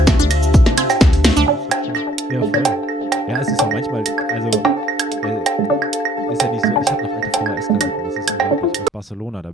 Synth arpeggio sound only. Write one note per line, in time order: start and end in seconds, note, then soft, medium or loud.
0.07 0.09 A3 medium
0.19 0.23 D4 loud
0.78 0.80 C4 medium
1.25 1.28 A3 medium
1.37 1.40 D4 loud
1.48 1.51 D4 loud
2.42 2.44 A3 medium
2.54 2.57 D4 loud
3.48 3.50 A3 medium
3.59 3.62 D4 loud
4.53 4.55 A3 medium
4.65 4.68 D4 medium
5.58 5.60 A3 medium
5.70 5.73 D4 loud
6.64 6.66 A3 medium
6.76 6.79 D4 loud
7.69 7.71 A3 medium
7.81 7.84 D4 loud
8.51 8.53 D4 medium
8.63 8.68 F4 medium